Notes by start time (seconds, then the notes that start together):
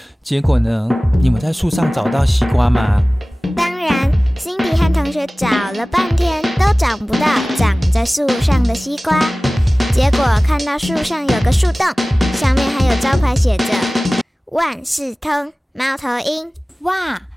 0.44 kick, closed hi-hat
0.57 closed hi-hat
0.67 closed hi-hat
0.90 snare, closed hi-hat
1.03 kick
1.13 kick, closed hi-hat, high conga
1.26 closed hi-hat
1.36 closed hi-hat
1.59 closed hi-hat
1.73 high conga
1.82 snare, closed hi-hat
2.05 snare, closed hi-hat
2.19 kick
2.29 kick, closed hi-hat
2.42 snare, closed hi-hat
2.52 kick
2.65 kick, closed hi-hat
2.75 snare, closed hi-hat
2.88 kick
2.98 kick, closed hi-hat
3.21 closed hi-hat
3.44 closed hi-hat, high conga
3.57 snare
3.67 closed hi-hat
3.90 snare, closed hi-hat, high conga
4.03 kick
4.13 kick, closed hi-hat
4.26 closed hi-hat
4.36 closed hi-hat
4.59 snare, closed hi-hat
4.72 kick
4.82 kick, closed hi-hat, high conga
4.95 closed hi-hat
5.05 closed hi-hat
5.28 closed hi-hat
5.42 high conga
5.52 snare, closed hi-hat
5.74 closed hi-hat
5.98 snare, closed hi-hat
6.11 kick
6.21 open hi-hat
6.44 snare, closed hi-hat
6.57 kick
6.67 kick, closed hi-hat
6.90 closed hi-hat
7.13 snare, closed hi-hat, high conga
7.26 snare, closed hi-hat
7.36 snare, closed hi-hat
7.49 snare
7.59 kick, closed hi-hat, high conga
7.82 kick, closed hi-hat
7.96 closed hi-hat
8.05 closed hi-hat
8.29 snare, closed hi-hat
8.42 kick
8.51 kick, closed hi-hat, high conga
8.65 closed hi-hat
8.75 closed hi-hat
8.98 closed hi-hat
9.11 high conga
9.21 snare, closed hi-hat
9.44 snare, closed hi-hat, low conga
9.57 kick
9.67 kick, closed hi-hat
9.80 snare, closed hi-hat
9.90 kick
10.03 kick, closed hi-hat
10.13 snare, closed hi-hat
10.26 kick
10.36 kick, closed hi-hat
10.59 closed hi-hat
10.83 closed hi-hat, high conga
10.96 snare
11.06 closed hi-hat
11.29 snare, closed hi-hat, high conga, low conga
11.42 kick
11.52 kick, closed hi-hat
11.65 closed hi-hat
11.75 closed hi-hat
11.98 snare, closed hi-hat
12.11 kick
12.21 snare, closed hi-hat, high conga
12.34 snare
12.44 kick, closed hi-hat
12.57 snare, closed hi-hat
12.67 snare
12.80 kick, closed hi-hat, high conga
12.90 snare, closed hi-hat
13.03 snare
13.13 kick, closed hi-hat, low conga
13.36 kick, closed hi-hat
13.59 snare, closed hi-hat
13.72 snare, closed hi-hat
13.82 snare, closed hi-hat
13.95 snare, closed hi-hat
14.05 closed hi-hat, high conga
14.12 snare, closed hi-hat
14.18 snare, closed hi-hat